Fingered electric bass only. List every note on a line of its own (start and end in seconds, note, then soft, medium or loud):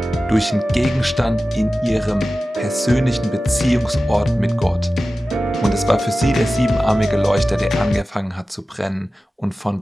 0.00 0.38 F1 medium
0.71 1.10 F1 medium
1.19 1.76 A1 medium
1.88 2.33 G1 medium
2.90 3.19 A#1 medium
3.47 3.86 C2 medium
3.95 4.23 D2 medium
4.27 4.56 A#2 medium
4.63 5.00 F2 medium
4.99 5.26 A#1 medium
5.33 5.50 F#1 medium
5.66 5.95 G1 loud
6.23 6.62 A#1 medium
6.71 7.27 G1 medium
7.39 7.85 A#1 medium